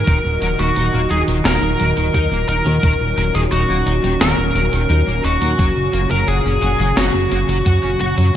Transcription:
Already playing: D#3 F#3 F#4 A#4
0.07 D#1 A#2 D#3 D#4, kick, closed hi-hat
0.25 D#1
0.42 D#1 F#3, closed hi-hat
0.59 D#1 D#3 F#4, closed hi-hat
0.76 D#1 D#4, closed hi-hat
0.94 D#1 A#3
1.10 D#1 D#4 G#4, closed hi-hat
1.28 D#1 D#3, closed hi-hat
1.45 D#1 D#3 A#4, snare, closed hi-hat
1.62 D#1
1.80 D#1 F#3, closed hi-hat
1.97 D#1 D#3, closed hi-hat
2.14 D#2 D#4, kick, closed hi-hat
2.32 D#1 A#3
2.48 D#1 D#4 A#4, closed hi-hat
2.66 D#2 D#3, closed hi-hat
2.83 D#1 D#3 C#4, kick, closed hi-hat
3.01 D#1
3.18 D#1 F#3, closed hi-hat
3.35 D#1 D#3 G#4, closed hi-hat
3.51 D#1 D#4 F#4, closed hi-hat
3.69 D#1 A#3
3.87 D#1 D#4, closed hi-hat
4.04 D#1 D#3, closed hi-hat
4.21 D#1 D#3 A#4, snare, closed hi-hat
4.38 D#1
4.56 D#1 F#3, closed hi-hat
4.73 D#1 D#3, closed hi-hat
4.90 D#2 D#4, closed hi-hat
5.07 D#1 A#3
5.25 D#1 D#4 F#4, closed hi-hat
5.42 D#2 D#3, closed hi-hat
5.59 F#1 C#3 F#3 F#4, kick, closed hi-hat
5.76 F#1
5.93 F#1 A#3, closed hi-hat
6.11 F#1 F#3 A#4, closed hi-hat
6.28 F#1 F#4 G#4, closed hi-hat
6.45 F#1 C#4
6.62 F#1 F#4, closed hi-hat
6.80 F#1 F#3, closed hi-hat
6.97 F#1 F#3 F#4, snare, closed hi-hat
7.14 F#1
7.32 F#1 A#3, closed hi-hat
7.49 F#1 F#3, closed hi-hat
7.66 F#2 F#4, kick, closed hi-hat
7.83 F#1 C#4
8.01 F#1 F#4, closed hi-hat
8.18 F#2 F#3, closed hi-hat

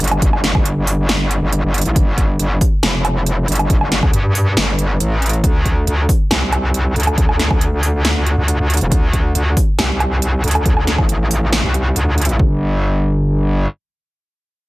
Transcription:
0.00 G1, closed hi-hat
0.04 closed hi-hat
0.08 closed hi-hat, low woodblock
0.22 G1, kick, closed hi-hat
0.33 low woodblock
0.44 snare, closed hi-hat
0.55 G1, kick, low woodblock
0.66 closed hi-hat
0.87 open hi-hat
1.09 snare, closed hi-hat
1.31 closed hi-hat
1.42 G1
1.52 closed hi-hat
1.64 G1
1.74 closed hi-hat
1.78 closed hi-hat
1.81 A1, closed hi-hat
1.85 closed hi-hat
1.96 G1, kick, closed hi-hat
2.18 kick, closed hi-hat
2.39 G1, closed hi-hat
2.61 kick, open hi-hat
2.83 F1, snare, closed hi-hat, low woodblock
3.05 closed hi-hat, low woodblock
3.26 closed hi-hat
3.48 G1, closed hi-hat
3.52 closed hi-hat
3.55 closed hi-hat, low woodblock
3.70 G1, kick, closed hi-hat
3.81 low woodblock
3.92 snare, closed hi-hat
4.03 D2, kick, low woodblock
4.13 G2, closed hi-hat
4.35 open hi-hat
4.57 G1, snare, closed hi-hat
4.79 closed hi-hat
5.00 A1, closed hi-hat
5.22 closed hi-hat
5.26 closed hi-hat
5.29 closed hi-hat
5.33 closed hi-hat
5.44 D2, kick, closed hi-hat
5.65 kick, closed hi-hat
5.87 D2, closed hi-hat
6.09 kick, open hi-hat
6.31 C2, snare, closed hi-hat, low woodblock
6.53 closed hi-hat, low woodblock
6.74 closed hi-hat
6.96 D2, closed hi-hat
7.00 closed hi-hat
7.03 closed hi-hat
7.07 closed hi-hat, low woodblock
7.18 D2, kick, closed hi-hat
7.29 low woodblock
7.39 snare, closed hi-hat
7.51 D2, kick, low woodblock
7.61 closed hi-hat
7.83 open hi-hat
8.05 snare, closed hi-hat
8.27 closed hi-hat
8.38 D2
8.48 closed hi-hat
8.59 D2
8.70 closed hi-hat
8.74 closed hi-hat
8.77 E1, closed hi-hat
8.81 closed hi-hat
8.92 D2, kick, closed hi-hat
9.13 kick, closed hi-hat
9.35 D2, closed hi-hat
9.57 kick, open hi-hat
9.79 C2, snare, closed hi-hat, low woodblock
10.00 closed hi-hat, low woodblock
10.22 closed hi-hat
10.44 D2, closed hi-hat
10.48 closed hi-hat
10.51 closed hi-hat
10.55 closed hi-hat, low woodblock
10.66 D2, kick, closed hi-hat
10.77 low woodblock
10.87 snare, closed hi-hat
10.98 A1, kick, low woodblock
11.09 closed hi-hat
11.31 open hi-hat
11.53 snare, closed hi-hat
11.64 C2
11.74 closed hi-hat
11.96 D2, closed hi-hat
12.18 closed hi-hat
12.21 closed hi-hat
12.25 closed hi-hat
12.29 closed hi-hat
12.39 G1, kick

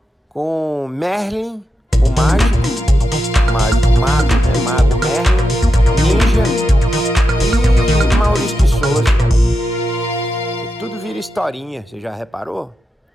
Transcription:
1.93 A#1 A#2 F3 F4 A#4, kick, cross-stick, closed hi-hat, shaker
2.05 A#2, closed hi-hat, shaker
2.15 A#1 D#3 A#4, open hi-hat
2.29 F3, cross-stick, closed hi-hat, mid tom, shaker
2.40 A#3, kick, clap, closed hi-hat, mid tom, shaker
2.50 C#2 A#2 F5, closed hi-hat, shaker
2.64 C#3, cross-stick, open hi-hat, mid tom
2.77 closed hi-hat, shaker
2.88 C#3, kick, closed hi-hat, shaker
3.00 A#2, closed hi-hat, shaker
3.12 D#3, cross-stick, open hi-hat
3.24 closed hi-hat, shaker
3.35 kick, clap, closed hi-hat, shaker
3.48 A#2, cross-stick, closed hi-hat, high woodblock, shaker
3.59 F1 C#3, open hi-hat
3.72 A#3, kick, high woodblock, shaker
3.83 A#1 A#2, kick, cross-stick, closed hi-hat, shaker
3.96 A#2, closed hi-hat, shaker
4.07 A#1 D#3, open hi-hat
4.19 F3, cross-stick, mid tom, high woodblock, shaker
4.30 A#3, kick, clap, closed hi-hat, mid tom, shaker
4.43 C#2 A#2, closed hi-hat, shaker
4.54 C#3, cross-stick, open hi-hat, mid tom
4.67 closed hi-hat, shaker
4.78 C#3, kick, closed hi-hat, shaker
4.91 F1 A#2, closed hi-hat, shaker
5.02 D#3, cross-stick, open hi-hat, high woodblock
5.15 closed hi-hat, shaker
5.25 kick, clap, closed hi-hat, shaker
5.39 A#2, cross-stick, closed hi-hat, shaker
5.50 C#3, open hi-hat
5.62 D#2 A#3 D#5, kick, shaker
5.74 A#1 A#2, kick, cross-stick, closed hi-hat, shaker
5.86 A#2, closed hi-hat, shaker
5.97 A#1 D#3, open hi-hat
6.10 F3, cross-stick, closed hi-hat, mid tom, shaker
6.21 A#3, kick, clap, closed hi-hat, mid tom, shaker
6.34 C#2 A#2, closed hi-hat, shaker
6.45 C#3, cross-stick, open hi-hat, mid tom
6.58 closed hi-hat, shaker
6.69 C#3, kick, closed hi-hat, shaker
6.81 A#2, closed hi-hat, shaker
6.93 D#3, cross-stick, open hi-hat
7.05 closed hi-hat, shaker
7.16 kick, clap, closed hi-hat, shaker
7.29 A#2, cross-stick, closed hi-hat, high woodblock, shaker
7.40 F1 C#3, open hi-hat
7.53 A#3, kick, high woodblock, shaker
7.64 A#1 A#2, kick, cross-stick, closed hi-hat, shaker
7.77 A#2, closed hi-hat, shaker
7.88 A#1 D#3, open hi-hat
8.01 F3, cross-stick, closed hi-hat, mid tom, high woodblock, shaker
8.11 A#3, kick, clap, closed hi-hat, mid tom, shaker
8.24 C#2 A#2, closed hi-hat, shaker
8.36 C#3, cross-stick, open hi-hat, mid tom
8.48 closed hi-hat, shaker
8.59 C#3, kick, closed hi-hat, shaker
8.72 F1 A#2, closed hi-hat, shaker
8.83 C#3, cross-stick, open hi-hat, high woodblock
8.96 A#2, closed hi-hat, shaker
9.06 kick, clap, closed hi-hat, shaker
9.20 A#2, cross-stick, closed hi-hat, shaker
9.31 A#1 A#2 F4, kick, crash
9.38 A#4
9.69 F5

